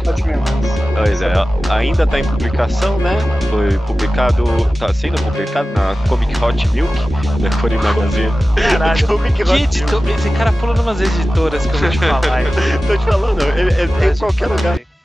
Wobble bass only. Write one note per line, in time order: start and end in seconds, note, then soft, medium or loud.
0.05 0.16 A#1 medium
0.18 0.31 D2 loud
0.35 0.75 A#1 loud
0.76 1.04 D2 medium
1.06 1.63 A#1 loud
1.65 2.21 A#1 loud
2.24 2.37 A#1 loud
2.40 2.51 D2 medium
2.53 2.67 D2 loud
2.70 3.10 A#1 loud
3.12 3.39 D2 medium
3.41 3.81 A#1 medium
3.81 3.98 A1 medium
4.00 4.27 G#1 loud
4.29 4.73 D2 medium
5.05 5.32 D2 loud
5.76 6.33 A#1 loud
6.35 6.92 A#1 loud
6.94 7.08 A#1 medium
7.10 7.21 D2 medium
7.23 7.37 D2 loud
7.39 7.80 A#1 loud
7.82 8.10 D2 medium
8.12 8.69 A#1 medium
8.70 8.98 G#1 loud
9.00 9.43 A#1 loud
9.46 9.57 A#1 loud
9.59 9.73 D2 loud
9.76 10.16 A#1 loud
10.17 10.45 D2 medium
10.47 10.87 A#1 medium
10.87 11.04 A1 medium
11.06 11.46 A#1 medium
11.46 11.62 A1 medium
11.65 11.79 A#1 medium
11.81 11.92 D2 medium
11.94 12.08 D2 loud
12.10 12.51 A#1 loud
12.53 12.80 D2 medium
12.82 13.39 A#1 medium
13.41 13.69 G#1 loud
13.70 13.84 A#1 medium
13.87 14.14 D2 loud
14.46 14.77 D2 loud